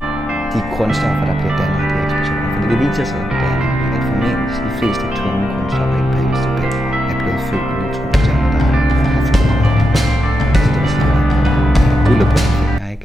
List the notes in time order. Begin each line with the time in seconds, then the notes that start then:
Already playing: D2 D3 C4 D4 F4 A4
0.00 C4 D5
0.29 F3 C5
0.60 C4
0.89 D2 D3 G3 B3 E5
1.50 G3 D5
1.79 G4 B4
2.09 B3 D5
2.41 G3
2.70 F3 B4
3.01 G3
3.30 C2 C3 A#3 E4 A#4
3.61 C5
3.92 A#3
4.22 G4 D5
4.52 E4
4.81 A#3 D5
5.12 G3 C5
5.42 A#3
5.72 C2 C3 E5
6.32 A#3 D5
6.63 G4 C5
6.93 E4 E5
7.23 A#3
7.53 G3 C5
7.84 A#3
8.13 D2 D3 C4 F4 C5, kick, floor tom
8.43 C4
8.60 floor tom
8.73 D4 D5
8.90 floor tom
9.04 F3, floor tom
9.34 D4 C5, kick, floor tom
9.49 mid tom
9.63 F3 D5, mid tom
9.80 floor tom
9.94 C4 C5, snare
10.23 A4 D5
10.40 floor tom
10.54 D2 D3 G3 B3 B4, kick, floor tom
10.84 G3 D5
11.00 floor tom
11.15 B3
11.30 floor tom
11.45 F3 B4, floor tom
11.75 B3, kick, floor tom
11.90 mid tom
12.05 F3 D5, mid tom
12.21 floor tom
12.36 G3, snare
12.67 G4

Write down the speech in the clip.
de grundstoffer, der bliver dannet i de her eksplosioner. For det, det viser sig, det er nemlig, at formentlig så de fleste tunge grundstoffer i en periodisk tabel er blevet født i neutronstjerner, der har fløjet ind i hinanden. Så det vil sige, du ved, øh, guldet på din finger, ikke?